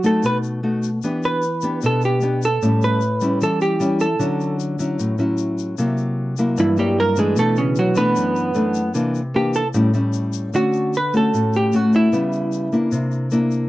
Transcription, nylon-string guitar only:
0.00 0.21 F#3 medium
0.00 0.60 A3 medium
0.04 0.60 D#4 medium
0.04 0.60 F#4 medium
0.23 1.00 B2 medium
0.63 0.88 A3 soft
0.63 0.89 D#4 medium
0.63 0.89 F#4 medium
1.04 1.80 E3 medium
1.04 1.42 B3 medium
1.04 1.43 D4 medium
1.04 1.43 G4 medium
1.63 2.19 B3 medium
1.63 2.19 D4 medium
1.63 2.19 G4 medium
1.83 2.60 B2 medium
2.22 2.47 B3 medium
2.22 2.47 D4 medium
2.22 2.48 G4 medium
2.62 3.39 A2 medium
2.62 3.01 G3 medium
2.62 3.01 C#4 medium
2.62 3.02 E4 medium
3.21 3.77 G3 medium
3.21 3.78 C#4 medium
3.21 3.78 E4 medium
3.42 4.18 E3 medium
3.80 4.05 G3 medium
3.80 4.06 C#4 medium
3.80 4.06 E4 medium
4.19 4.97 D3 medium
4.19 4.76 F#3 medium
4.19 4.76 C#4 medium
4.19 4.76 E4 medium
4.79 5.15 F#3 medium
4.79 5.15 C#4 medium
4.79 5.16 E4 medium
4.99 5.76 A2 medium
5.19 5.75 F#3 medium
5.19 5.75 C#4 soft
5.19 5.75 E4 medium
5.78 6.55 C3 medium
5.78 6.34 F#3 medium
5.78 6.35 A#3 medium
5.78 6.35 E4 medium
6.38 6.74 F#3 medium
6.38 6.74 A#3 medium
6.38 6.75 E4 medium
6.58 7.35 G2 medium
6.77 7.13 F#3 medium
6.77 7.14 A#3 medium
6.77 7.14 E4 medium
7.17 7.93 E3 medium
7.17 7.93 A3 medium
7.17 7.93 D4 medium
7.36 8.13 B2 medium
7.95 8.52 E3 medium
7.95 8.52 A3 medium
7.95 8.52 D4 medium
8.15 8.93 F#2 medium
8.55 8.80 E3 medium
8.55 8.81 A3 medium
8.55 8.81 D4 medium
8.94 9.72 C3 medium
8.94 9.20 E3 medium
8.94 9.20 A#3 medium
8.94 9.20 D4 medium
9.34 9.61 E3 medium
9.34 9.61 A#3 medium
9.34 9.61 D4 medium
9.74 10.51 A2 medium
9.74 9.91 G3 medium
9.74 9.91 C#4 medium
9.74 9.91 E4 medium
9.94 10.50 G3 medium
9.94 10.50 C#4 medium
9.94 10.50 E4 medium
10.53 11.31 D3 medium
10.53 10.93 A3 soft
10.53 10.93 C#4 soft
10.53 10.93 F#4 medium
11.13 11.69 A3 medium
11.13 11.70 C#4 medium
11.13 11.70 F#4 medium
11.34 12.10 A2 medium
11.73 12.09 A3 soft
11.73 12.09 C#4 soft
11.73 12.10 F#4 medium
12.12 12.89 C#3 medium
12.12 12.68 G3 medium
12.12 12.68 B3 medium
12.12 12.69 E4 medium
12.72 13.28 A#3 medium
12.72 13.28 D4 medium
12.72 13.29 E4 medium
12.92 13.68 C3 medium
13.32 13.68 A#3 medium
13.32 13.68 D4 medium
13.32 13.68 E4 medium

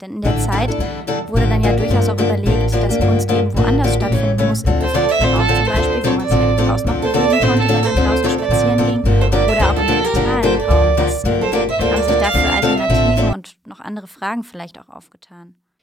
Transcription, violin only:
4.83 4.96 C5 medium
4.95 5.13 D5 medium
5.11 5.25 E5 medium
5.24 5.38 C5 medium
5.39 5.68 A4 medium
5.67 5.93 C5 medium
6.07 6.13 C#5 medium
6.23 6.72 D5 medium
7.05 7.14 C5 medium
7.16 7.34 D5 medium
7.33 7.45 E5 medium
7.43 7.57 C5 medium
7.59 7.87 A4 medium
7.86 8.12 C5 medium
8.25 8.32 C#5 medium
8.40 8.90 D5 medium
9.21 9.26 C5 medium
9.33 9.50 D5 medium
9.49 9.60 E5 medium
9.61 9.68 C5 medium
9.77 10.06 A4 medium
10.05 10.31 A#4 medium
10.45 10.58 C5 medium
10.60 11.10 D5 medium
11.42 11.52 C5 medium
11.55 11.61 D5 medium
11.70 11.80 E5 medium
11.82 11.99 C5 medium
11.97 12.26 D5 medium
12.24 12.51 F5 medium
12.64 12.77 F5 medium
12.79 13.29 E5 medium

